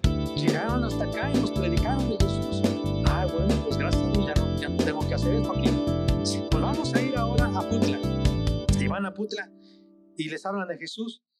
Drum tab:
CC |----------|----------|----------|----------|
HH |xxxxxxxxxx|xxxxxxxxxx|xxxxxxxxxx|xxxxxxxxxx|
SD |--o---o--o|--o---o---|--oo--o---|-oo---o-o-|
BD |o-------o-|o---o---oo|o-------o-|o---o---oo|

CC |x---------|
HH |----------|
SD |----------|
BD |o---------|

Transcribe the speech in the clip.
Llegaron hasta acá y nos predicaron de Jesús. Ah, bueno, pues gracias a Dios ya no, ya no tengo que hacer esto aquí. Pues vamos a ir ahora a Putla. Y van a Putla y les hablan de Jesús.